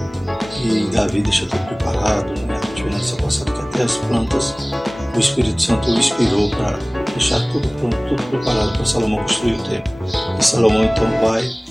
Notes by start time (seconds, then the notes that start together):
Already playing: A2 A3 B3 E4 G#4 A4 B4
0.14 F#1, closed hi-hat
0.27 E4 G#4 A4 C#5
0.41 snare, clap, closed hi-hat
0.55 F#1, closed hi-hat
0.69 F#2, closed hi-hat
0.97 A1, kick, closed hi-hat
1.11 closed hi-hat
1.25 F#1 A5, kick, closed hi-hat
1.52 F#2 E5 F#5, snare, clap, closed hi-hat
1.67 C#5 E5
1.80 E2 A4 C#5, kick, closed hi-hat
1.94 A#1 G#4 B4, kick
2.08 B1 D3 A3 D4 F#4 A4 C#5, kick, closed hi-hat
2.36 B1, closed hi-hat
2.49 D4 F#4 A4 C#5
2.63 snare, clap, closed hi-hat
2.77 B1
2.92 B2, closed hi-hat
3.19 D2, kick, closed hi-hat
3.47 B1 D4 F#4 A4 D5, kick, closed hi-hat
3.75 B2, snare, clap, closed hi-hat
3.88 D4 F#4 A4 C#5
4.02 A2, closed hi-hat
4.17 C2, kick
4.30 C#2 G#3 E4 G#4 B4 C#5, kick, closed hi-hat
4.58 C#2, closed hi-hat
4.72 E4 G#4 B4 C#5
4.86 snare, clap, closed hi-hat
5.00 C#2
5.14 C#3, closed hi-hat
5.41 E2, kick, closed hi-hat
5.69 C#2 E4 G#4 B4 C#5, kick, closed hi-hat
5.97 C#3 G#5, snare, clap, closed hi-hat
6.10 E4 G#4 B4 E5
6.25 B2 E5, kick, closed hi-hat
6.39 A#1, kick
6.52 B1 D3 A3 B3 D4 F#4 A4 C#5, kick, closed hi-hat
6.80 B1, closed hi-hat
6.94 C#4 F#4 A4 C#5
7.00 D4
7.08 snare, clap, closed hi-hat
7.22 B1, closed hi-hat
7.36 B2, closed hi-hat
7.63 D2, kick, closed hi-hat
7.78 closed hi-hat
7.91 B1 D4 F#4 A4 C#5, kick, closed hi-hat
8.19 B2, snare, clap, closed hi-hat
8.33 D4 F#4 A4 B4
8.47 F#1 A2 A3 E4 G#4 A4 B4, closed hi-hat
8.61 F1, kick
8.75 F#1, kick, closed hi-hat
9.02 F#1, closed hi-hat
9.16 E4 G#4 A4 B4
9.30 snare, clap, closed hi-hat
9.44 F#1, closed hi-hat
9.58 F#2, closed hi-hat
9.86 kick, closed hi-hat
10.00 F#2
10.14 E4 G#4 A4 B4, kick, closed hi-hat
10.28 F#2
10.41 C#5 E5, snare, clap, closed hi-hat
10.55 F#2
10.69 E5 F#5, kick, closed hi-hat
10.83 D#1 A4 C#5, kick
10.97 E1 D3 F#3 G#3 D4 E4 F#4 G#4 B4, kick, crash
11.25 E1, closed hi-hat